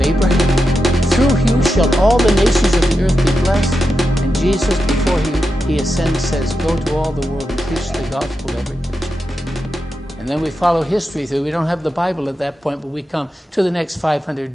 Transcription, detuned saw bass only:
\new Staff \with { instrumentName = "Detuned saw bass" } { \clef bass \time 4/4 \key f \minor \tempo 4 = 167 f,,4.~ f,,16 f,,8. f,,4.~ | f,,8 r16 f,,4 f,,8. f,,4. | f,,4.~ f,,16 f,,8. f,,4.~ | f,,8 r16 f,,4 f,,8. r16 aes,,8 f,,16 c,8 |
f,,4.~ f,,16 f,,8. f,,4.~ | f,,8 r16 f,,4 f,,8. r16 aes,,8 f,,16 c,8 | f,,4.~ f,,16 f,,8. f,,4.~ | f,,8 r16 f,,4 f,,8. r16 aes,,8 f,,16 c,8 |
f,,4.~ f,,16 f,,8. f,,4.~ | f,,8 r16 f,,4 f,,8. f,,4. | }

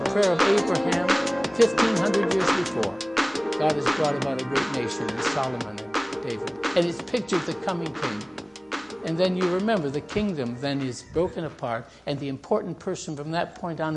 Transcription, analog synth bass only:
\new Staff \with { instrumentName = "Analog synth bass" } { \clef bass \time 4/4 \key f \minor \tempo 4 = 173 c,16 r2 r16 e,16 r8 g,,8.~ | g,,8. e,16 e,16 r4. c,16 bes,,8 c,8 | f,,16 r2 r16 aes,,16 r8 c,8.~ | c,8. bes,,16 aes,,16 r4. f,,16 aes,,8 bes,,16 f,,16 |
f,,16 r2 r16 aes,,16 r8 c,8.~ | c,8. bes,,16 aes,,16 r4. f,,16 ees,,8 f,,8 | aes,,16 r2 r16 c,16 r8 ees,8.~ | ees,8. c,16 c,16 r4. aes,,16 c,8 c,16 aes,,16 |
aes,,16 r2 r16 c,16 r8 ees,8.~ | ees,8. c,16 c,16 r4. aes,,16 ees,,8 aes,,8 | }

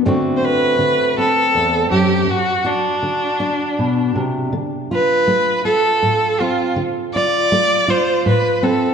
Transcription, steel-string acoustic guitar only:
\new Staff \with { instrumentName = "Steel-string acoustic guitar" } { \time 3/4 \key d \mixolydian \tempo 4 = 80 << { <d a c' fis'>4. c'4. | r8 fis'4 d'4. | r8 f'4 f'4 c'8 | r8 f'4 f'4 c'8 | } \\ { fis,4 d4 e,8 fis,8 | g,4 d4 b,8 c8 | d4 a4 a,4 | d4 a4 a,4 | } >> }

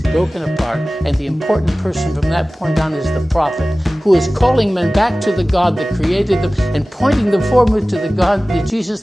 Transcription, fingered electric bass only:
\new Staff \with { instrumentName = "Fingered electric bass" } { \clef bass \time 4/4 \key ees \minor \tempo 4 = 110 ees,8 r16 ees16 r16 ees16 r16 ees,16 r16 ees16 r16 ees,16 ges,8 d,8 | ees,8 r16 ees8 r16 ees,8 r8 ees,8 ees16 r16 ees,16 g,,16 | aes,,8 r16 aes,16 r16 aes,16 r16 aes,,16 r16 aes,16 r16 bes,,16 ces,8 g,,8 | aes,,8 r16 aes,8 r16 aes,,8 r16 aes,16 r16 aes,16 r16 aes,,16 bes,,16 d,16 | }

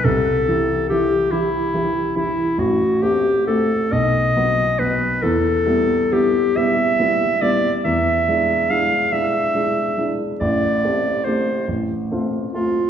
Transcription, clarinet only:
\new Staff \with { instrumentName = "Clarinet" } { \time 6/8 \key e \minor \tempo 4. = 47 a'4 g'8 e'4 e'8 | fis'8 g'8 a'8 dis''4 b'8 | a'4 g'8 e''4 d''8 | e''4 f''8 e''4 r8 |
d''4 c''8 r4 f'8 | }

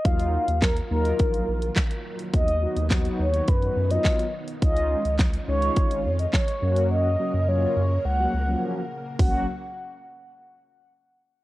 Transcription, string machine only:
\new Staff \with { instrumentName = "String machine" } { \time 4/4 \key fis \major \tempo 4 = 105 << { <ais eis'>1 | <b dis'>1 | <cis' eis'>2.~ <cis' eis'>8 <ais ais'>8~ | <ais ais'>1 |
<cis fis ais fis'>8 r2. r8 | } \\ { <dis fis>1~ | <dis fis>1 | <dis gis>2.~ <dis gis>8 cis8~ | cis1 |
r1 | } >> }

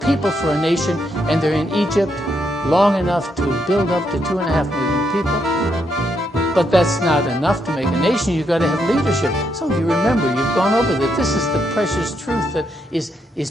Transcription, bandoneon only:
\new Staff \with { instrumentName = "Bandoneon" } { \time 3/4 \key d \minor \tempo 4 = 162 << { f''8 g''4. c''8 d''8 | f''16 f''8 g''16 f''8 d''8 e''8 cis''8 | d''2 c''8 d''8 | f''16 f''8 g''16 f''16 e''8 d''8 f''8 e''16 |
d''8 d''4. f''8 e''8~ | e''16 e''8 f''8. e''8 e''8 d''8 | cis''8. f''8. g''8 cis''8 d''8 | e''16 e''8 f''8 r8. d''8 e''8 |
g''16 g''8 a''32 g''32 a''16 r8. c''8 d''8~ | d''16 f''8 f''8. g''4 e''8 | d''2~ d''8 r8 | a'8 r2 r8 | } \\ { d''8 e''4. g'8 bes'8 | d''16 d''8 e''16 d''8 bes'8 cis''8 a'8 | a'2 a'8 bes'8 | d''16 d''8 e''16 d''16 c''8 bes'8 d''8 c''16 |
b'8 b'4. d''8 bes'8~ | bes'16 c''8 d''8. c''8 bes'8 bes'8 | a'8. d''8. e''8 a'8 bes'8 | c''16 c''8 d''8 r8. a'8 c''8 |
d''16 e''8 f''16 d''16 r8. g'8 a'8~ | a'16 d''8 d''8. e''4 cis''8 | a'2~ a'8 r8 | r2. | } >> }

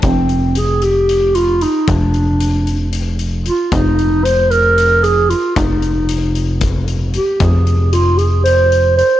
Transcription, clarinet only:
\new Staff \with { instrumentName = "Clarinet" } { \time 7/8 \key f \dorian \tempo 4 = 114 c'4 aes'8 g'4 f'8 ees'8 | d'2 r4 f'8 | ees'4 c''8 bes'4 aes'8 f'8 | ees'2 r4 g'8 |
aes'4 f'8 aes'8 c''4 c''8 | }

